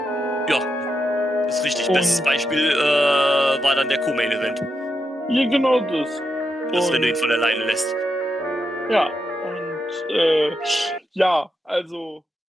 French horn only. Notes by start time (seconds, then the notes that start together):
0.05 B3
0.46 B3
1.30 B3
1.75 A#3
2.21 A#3
2.71 A#3
3.21 A#3
3.72 A#3
4.21 B3
4.71 C#4
5.21 D#4
5.70 D#4
7.51 F#4
8.40 F4
9.25 A#4
10.15 G#4